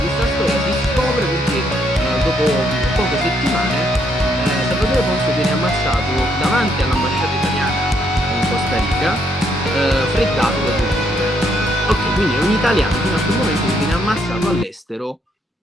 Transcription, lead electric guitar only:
Already playing: C#5
0.99 B4
1.71 C#5
1.97 D#5
2.96 F#5
3.14 D#5
3.21 F5
3.70 D#5
5.68 F5
5.95 F#5
6.96 A#5
7.20 G#5
7.69 F#5
9.66 A#4
9.91 B4
10.15 D#5
10.40 C#5
10.82 B4
10.90 B4
14.17 F4

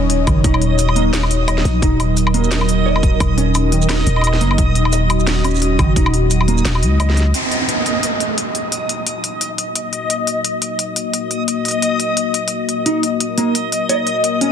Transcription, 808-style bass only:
Already playing: D#1
0.27 F#1
0.44 D#1
1.65 A#1
1.82 D#1
3.20 D#1
4.07 D#1
4.41 F#1
4.58 D#1
5.79 F#1
5.96 D#1
6.65 D#1
6.82 C#2

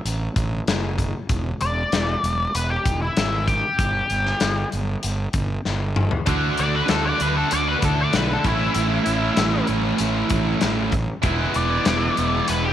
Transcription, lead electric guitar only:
1.62 D5
2.55 B4
2.70 G4
3.02 E4
3.48 G4
6.60 D5
6.75 B4
6.90 A4
7.05 D5
7.21 B4
7.37 A4
7.52 D5
7.68 B4
7.85 A4
8.01 D5
8.16 B4
8.33 A4
8.47 E4
11.56 D5
12.49 B4
12.65 G4

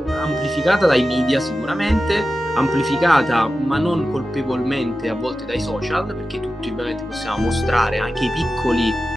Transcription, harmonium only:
0.06 D#3 C4 G4
3.73 G#3 D#4
7.36 E3 B3 G4

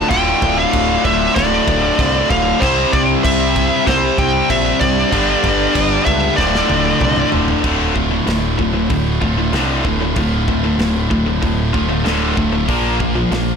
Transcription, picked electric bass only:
0.10 D1
0.42 D1
0.74 D1
1.05 D1
1.36 D1
1.68 D1
1.99 C2
2.30 D1
2.62 C2
2.93 C2
3.24 C2
3.87 C2
4.18 C2
4.50 A#1
4.81 C2
5.12 G1
5.44 G1
5.75 G1
6.07 C#2
6.38 D1
6.70 D1
7.01 C2
7.32 D1
7.64 D1
8.27 D1
8.59 D1
8.90 D1
9.22 D1
9.53 C2
9.85 D1
10.17 D1
10.48 D1
10.79 D1
11.11 D1
11.43 D1
11.74 D1
12.05 D1
12.37 D1
12.69 A#1
13.32 A#1

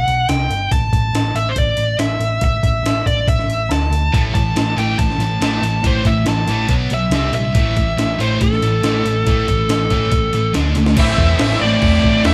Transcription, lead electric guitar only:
Already playing: F#5
0.29 G5
0.72 A5
1.36 E5
1.49 C5
1.58 D5
1.99 E5
2.44 E5
3.07 D5
3.29 E5
3.72 A5
4.15 A5
4.34 A5
4.79 G5
4.99 A5
5.87 C5
6.07 E5
6.28 A5
6.94 E5
7.35 E5
8.21 C5
8.43 A4
11.00 E5
11.42 E5
11.61 D5
12.26 E5

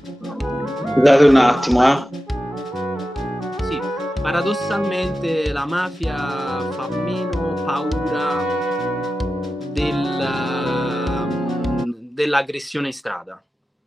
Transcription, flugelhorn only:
0.42 B4
0.65 C#5
0.85 F5
1.08 D5
1.30 C#5
2.27 G#4
2.52 A4
2.72 B4
2.96 A4
3.14 G#4
3.40 F#4
3.59 A4
3.79 B4
3.97 C#5
4.14 C#5
6.05 F#4
6.27 A4
6.47 B4
6.71 C#5
6.90 D5
7.13 C#5
7.34 B4
7.75 A4
7.92 B4
9.78 F4
10.03 F#4
10.21 G#4
10.47 A4
10.65 B4
10.89 A4
11.07 G#4
11.48 F#4
11.58 A4
11.66 G#4

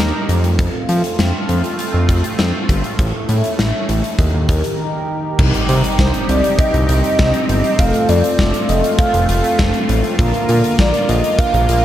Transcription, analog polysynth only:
5.39 G3 C4 D#4 G4
7.79 A3 C4 F4 A4
10.19 D3 A#3 F4 A#4

